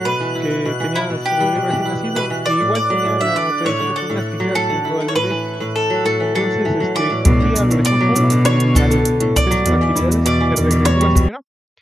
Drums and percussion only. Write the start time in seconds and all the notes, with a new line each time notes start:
7.25 kick, closed hi-hat, shaker
7.56 shaker
7.71 shaker
7.85 closed hi-hat, shaker
8.16 shaker
8.30 closed hi-hat, shaker
8.45 snare, closed hi-hat, shaker
8.60 closed hi-hat
8.75 kick, shaker
8.91 shaker
9.05 closed hi-hat, shaker
9.20 closed hi-hat
9.36 kick, shaker
9.51 shaker
9.66 closed hi-hat, shaker
9.97 shaker
10.12 shaker
10.26 closed hi-hat, shaker
10.57 shaker
10.71 closed hi-hat, shaker
10.85 snare, closed hi-hat, shaker
11.01 closed hi-hat
11.15 kick, shaker